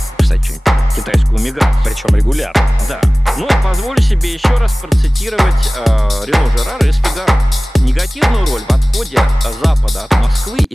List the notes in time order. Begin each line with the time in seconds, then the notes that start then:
0.08 closed hi-hat
0.19 kick, closed hi-hat
0.31 closed hi-hat
0.43 open hi-hat
0.55 closed hi-hat
0.67 kick, clap, closed hi-hat
0.78 closed hi-hat
0.90 open hi-hat
1.02 closed hi-hat
1.14 kick, closed hi-hat
1.26 closed hi-hat
1.38 open hi-hat
1.49 closed hi-hat
1.61 kick, clap, closed hi-hat
1.73 closed hi-hat
1.85 open hi-hat
1.97 closed hi-hat
2.08 kick, closed hi-hat
2.20 closed hi-hat
2.32 open hi-hat
2.44 closed hi-hat
2.56 kick, clap, closed hi-hat
2.67 closed hi-hat
2.79 open hi-hat
2.91 closed hi-hat
3.03 kick, closed hi-hat
3.15 closed hi-hat
3.27 clap, open hi-hat
3.38 closed hi-hat
3.50 kick, clap, closed hi-hat
3.62 closed hi-hat
3.74 open hi-hat
3.86 closed hi-hat
3.97 kick, closed hi-hat
4.09 closed hi-hat
4.21 open hi-hat
4.33 closed hi-hat
4.45 kick, clap, closed hi-hat
4.56 closed hi-hat
4.68 open hi-hat
4.80 closed hi-hat
4.92 kick, closed hi-hat, tambourine
5.04 closed hi-hat, tambourine
5.15 open hi-hat, tambourine
5.27 closed hi-hat, tambourine
5.39 kick, clap, closed hi-hat, tambourine
5.51 closed hi-hat, tambourine
5.63 open hi-hat, tambourine
5.75 closed hi-hat, tambourine
5.86 kick, closed hi-hat, tambourine
5.98 closed hi-hat, tambourine
6.10 open hi-hat, tambourine
6.22 closed hi-hat, tambourine
6.34 kick, clap, closed hi-hat, tambourine
6.45 closed hi-hat, tambourine
6.57 open hi-hat, tambourine
6.69 closed hi-hat, tambourine
6.81 kick, closed hi-hat, tambourine
6.93 closed hi-hat, tambourine
7.04 clap, open hi-hat, tambourine
7.16 closed hi-hat, tambourine
7.28 kick, clap, closed hi-hat, tambourine
7.40 closed hi-hat, tambourine
7.52 open hi-hat, tambourine
7.63 closed hi-hat, tambourine
7.75 kick, closed hi-hat, tambourine
7.87 closed hi-hat, tambourine
7.99 open hi-hat, tambourine
8.11 closed hi-hat, tambourine
8.23 kick, clap, closed hi-hat, tambourine
8.34 closed hi-hat, tambourine
8.46 open hi-hat, tambourine
8.58 closed hi-hat, tambourine
8.70 kick, closed hi-hat, tambourine
8.82 closed hi-hat, tambourine
8.93 open hi-hat, tambourine
9.05 closed hi-hat, tambourine
9.17 kick, clap, closed hi-hat, tambourine
9.29 closed hi-hat, tambourine
9.41 open hi-hat, tambourine
9.53 closed hi-hat, tambourine
9.64 kick, closed hi-hat, tambourine
9.76 closed hi-hat, tambourine
9.88 open hi-hat, tambourine
10.00 closed hi-hat, tambourine
10.12 kick, clap, closed hi-hat, tambourine
10.23 closed hi-hat, tambourine
10.35 open hi-hat, tambourine
10.47 closed hi-hat, tambourine
10.59 kick, closed hi-hat, tambourine